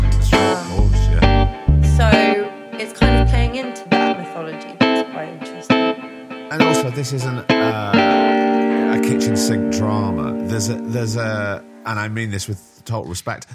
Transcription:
Already playing: G1
0.12 closed hi-hat
0.33 C4 E4 A4, cross-stick, open hi-hat
0.78 G1
1.22 G1 A#3 D4 G4
1.68 D2
2.12 A#3 D4 G4
3.02 A#1 A#3 D4 G4
3.92 A#3 D4 G4
4.14 muted clean electric guitar stroke
4.81 C4 E4 A4
5.70 C4 E4 A4
6.60 C4 E4 A4
7.50 C4 E4 A4
7.94 A#3 D4
7.98 G4

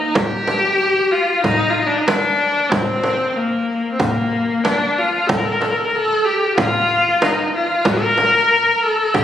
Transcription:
Already playing: D#4
0.15 G4, frame drum, darbuka dum
0.47 darbuka tek, frame drum
0.81 darbuka ka
0.96 darbuka ka
1.11 F4
1.44 D#4, darbuka dum, frame drum
1.70 F4
1.78 D#4
1.86 D4
1.92 darbuka ka
1.98 D#4
2.06 D4, darbuka tek, frame drum
2.25 darbuka ka
2.40 darbuka ka
2.57 darbuka ka
2.70 C4, frame drum, darbuka dum
3.04 darbuka tek, frame drum
3.35 A#3, darbuka ka
3.52 darbuka ka
3.68 darbuka ka
3.92 C4
3.99 A#3, frame drum, darbuka dum
4.64 D4, darbuka tek, frame drum
4.98 F4, darbuka ka
5.27 A4, darbuka dum, frame drum
5.37 A#4
5.45 A4
5.52 A#4
5.61 A4, darbuka tek, frame drum
5.70 A#4
5.77 A4
5.85 A#4
5.94 A4, darbuka ka
6.10 darbuka ka
6.24 G4
6.57 F4, frame drum, darbuka dum
7.06 darbuka ka
7.22 D#4, darbuka tek, frame drum
7.38 darbuka ka
7.54 F4, darbuka ka
7.71 darbuka ka
7.85 A#4, frame drum, darbuka dum
8.18 darbuka tek, frame drum
8.51 darbuka ka
8.68 darbuka ka
8.82 A4
9.14 G4, frame drum, darbuka dum

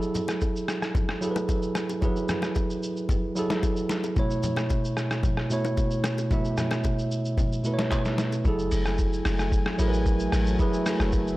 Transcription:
Already playing: F#3 E4 G#4 A4
0.02 shaker
0.15 low conga, shaker
0.28 cross-stick, low bongo, shaker
0.41 kick, high bongo, shaker
0.56 shaker
0.68 cross-stick, shaker
0.82 cross-stick, shaker
0.95 kick, low conga, shaker
1.09 cross-stick
1.21 F#3 E4 G#4 A4, shaker
1.31 B4
1.36 low bongo, shaker
1.49 kick, high bongo, shaker
1.62 shaker
1.75 cross-stick, low bongo, shaker
1.89 high bongo, shaker
2.01 F#3 E4 G#4 B4, kick, low conga, shaker
2.16 shaker
2.29 cross-stick, low conga, shaker
2.42 cross-stick, low bongo, shaker
2.55 kick, high bongo, shaker
2.70 shaker
2.83 shaker
2.97 shaker
3.09 kick, low conga, shaker
3.35 F#3 E4 G#4 A4, shaker
3.50 snare, low bongo, shaker
3.63 kick, high bongo, shaker
3.76 shaker
3.89 snare, low bongo, shaker
4.03 high bongo, shaker
4.16 B2 A3 E4 C#5, kick, low conga, shaker
4.30 shaker
4.43 low conga, shaker
4.56 cross-stick, low bongo, shaker
4.69 kick, high bongo, shaker
4.84 shaker
4.97 cross-stick, shaker
5.11 cross-stick, shaker
5.23 kick, low conga, shaker
5.37 cross-stick
5.50 B2 A3 E4 C#5, shaker
5.65 low bongo, shaker
5.77 kick, high bongo, shaker
5.91 shaker
6.04 cross-stick, low bongo, shaker
6.18 high bongo, shaker
6.30 B2 A3 E4 E5, kick, low conga, shaker
6.45 shaker
6.57 cross-stick, low conga, shaker
6.71 cross-stick, low bongo, shaker
6.84 kick, high bongo, shaker
6.99 shaker
7.11 shaker
7.25 shaker
7.38 kick, low conga, shaker
7.52 shaker
7.64 B2 A3 E4 B4, shaker
7.74 C#5
7.79 snare, low bongo, shaker
7.91 kick, clap, high bongo, shaker
8.05 snare, shaker
8.18 snare, low bongo, shaker
8.32 high bongo, shaker
8.44 F#1 F#3 A3 E4 G#4 A4 G#5, kick, shaker
8.59 shaker
8.71 F#1, open hi-hat, shaker
8.86 cross-stick, shaker
8.98 kick, shaker
9.13 shaker
9.25 F#1, cross-stick, open hi-hat, shaker
9.39 cross-stick, shaker
9.52 kick, shaker
9.66 cross-stick
9.78 A1 F#3 E4 G#4 A#4, open hi-hat, shaker
9.88 B4
9.93 shaker
10.06 kick, shaker
10.19 shaker
10.32 A1, cross-stick, open hi-hat, shaker
10.46 shaker
10.58 F#3 E4 G#4 B4, kick, shaker
10.73 shaker
10.86 cross-stick, open hi-hat, shaker
11.00 F#1, cross-stick, shaker
11.12 kick, shaker
11.27 shaker

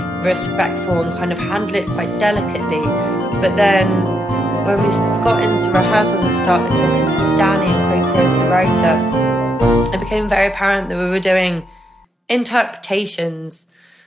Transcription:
Already playing: F2 A#3 D4 F4 D5 F5 F6
0.30 snare
0.42 F2 G4, concert bass drum, snare
0.67 snare
0.79 snare
0.91 F2 A3 C4 F4, concert bass drum, snare
1.39 F2 D#4 D#5 D#6, concert bass drum, snare
1.87 A#1 F3 D4 F4 D5 F5 D6, concert bass drum, crash
2.12 F4 A#4 D5, snare
2.36 F2 C4 C5 C6, concert bass drum, snare
2.60 A#3 F4 A#4 D5 A#5, snare
2.72 snare
2.83 A#1 G3 D4 D5 D6, concert bass drum, snare
3.08 F4 A#4 D5, snare
3.20 C4 C5 C6, snare
3.31 F2 A#3 A#4 A#5, concert bass drum, snare
3.57 F4 A#4 D5, snare
3.68 D4 D5 D6
3.80 A1 F3 F4 D#5, concert bass drum, crash
4.04 C4 F4 C5 D#5 C6, snare
4.29 A1 C4 C5 C6, concert bass drum, snare
4.53 F4 C5 D#5, snare
4.65 snare
4.77 A1 F3 A3 A4 A5, concert bass drum, snare
5.01 F4 C5 D#5, snare
5.14 snare
5.25 A1 F4 F5 F6, concert bass drum, snare
5.50 F4 C5 D#5, snare
5.73 A#1 D4 F4 D5 D6, concert bass drum, crash
5.98 F4 A#4 D5, snare
6.22 F2 D3 C4 C5 C6, concert bass drum, snare
6.46 A#3 F4 A#4 D5 A#5, snare
6.58 snare
6.69 D#2 D#3 C4 G4 C5 D#5 C6, concert bass drum, snare
6.94 G4 C5 D#5, snare
7.06 F4 F5 F6, snare
7.17 D#2 G3 D#4 D#5 D#6, concert bass drum, snare
7.42 G4 C5 D#5, snare
7.55 D4 D5 D6
7.67 F2 F3 C4 A4 C5 D#5 C6, concert bass drum, crash
7.91 A4 C5 D#5, snare
8.04 D4 D5 D6
8.14 C2 D#3 C4 C5 C6, concert bass drum, snare
8.39 A4 C5 D#5, snare
8.51 snare
8.63 F2 F3 A3 A4 A5, concert bass drum, snare
8.87 A4 C5 D#5
9.12 C2 A3 C4 C5 C6, concert bass drum, snare
9.36 A4 C5 D#5
9.60 A#2 A#3 D4 A#4 D5 A#5, concert bass drum, snare, crash

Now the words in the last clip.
respectful and kind of handle it quite delicately. But then when we got into rehearsals and started talking to Danny and Craig Pearce, the writer, it became very apparent that we were doing interpretations